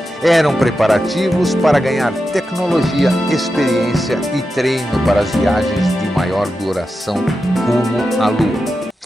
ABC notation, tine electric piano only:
X:1
M:4/4
L:1/16
Q:"Swing 16ths" 1/4=108
K:Ddor
V:1 name="Tine electric piano"
z3 [F,A,CDG] z2 [F,A,CDG] z3 [F,A,CDG]6 | z3 [F,A,CEG] z2 [F,A,CEA]3 [F,A,CEc]4 [F,A,CEG] z2 | z3 [D,,F,A,CEG] z2 [D,,F,A,CEG] z8 z | z3 [A,B,CEG] z2 [A,B,CEA]3 [A,B,CEB]4 [A,B,CEG] z2 |]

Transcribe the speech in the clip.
Eram preparativos para ganhar tecnologia, experiência e treino para as viagens de maior duração rumo à Lua.